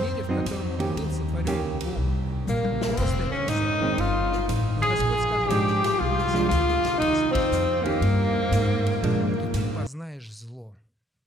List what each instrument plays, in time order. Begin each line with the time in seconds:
Already playing: upright bass F#2, alto saxophone C4, tenor saxophone C4
0.29 hollow-body jazz guitar F#3 C4 D#4
0.45 upright bass F2, hi-hat pedal, ride
0.79 hollow-body jazz guitar D#3 A#3 C#4 G4, ride
0.96 upright bass D#2, ride
1.46 upright bass C#2, hollow-body jazz guitar D#3 A#3 C#4 G4, hi-hat pedal, ride
1.80 ride
1.96 upright bass C2
2.47 upright bass A#1, alto saxophone A#3, tenor saxophone A#3, hi-hat pedal, high tom
2.64 high tom
2.81 snare
2.97 upright bass F1, alto saxophone C4, tenor saxophone C4, kick, crash
3.31 alto saxophone C#4, tenor saxophone C#4, muted upright bass stroke
3.47 upright bass G#1, alto saxophone D#4, tenor saxophone D#4, hi-hat pedal, ride
3.81 hollow-body jazz guitar D#3 G#3 C4
3.98 upright bass G1, alto saxophone F4, tenor saxophone F4, ride
4.32 snare
4.49 upright bass A1, hi-hat pedal, ride
4.82 alto saxophone G#4, tenor saxophone G#4, ride
4.99 upright bass A#1, ride
5.48 upright bass G#1, hollow-body jazz guitar F3 G#3 D4, tenor saxophone G4, alto saxophone G4, hi-hat pedal, ride
5.67 snare
5.84 snare, ride
5.99 upright bass C2, alto saxophone F4, tenor saxophone F4
6.18 snare
6.34 hollow-body jazz guitar F3 G#3 D4, snare
6.48 upright bass D2, tenor saxophone F4, alto saxophone F4, hi-hat pedal, ride
6.68 snare
6.84 muted upright bass stroke, snare, ride
6.98 upright bass D#2, alto saxophone D#4, tenor saxophone D#4, ride
7.31 alto saxophone C4, tenor saxophone C4
7.35 kick, ride
7.51 upright bass F2, hi-hat pedal
7.81 hollow-body jazz guitar D#3, alto saxophone A#3, tenor saxophone A#3
7.85 hollow-body jazz guitar A#3 C#4 G4, ride
8.01 upright bass G2, ride
8.52 upright bass G#2, hi-hat pedal, ride
8.86 ride
9.02 upright bass A#2, hollow-body jazz guitar F3 G#3 D4, ride
9.54 upright bass G#2, hi-hat pedal, ride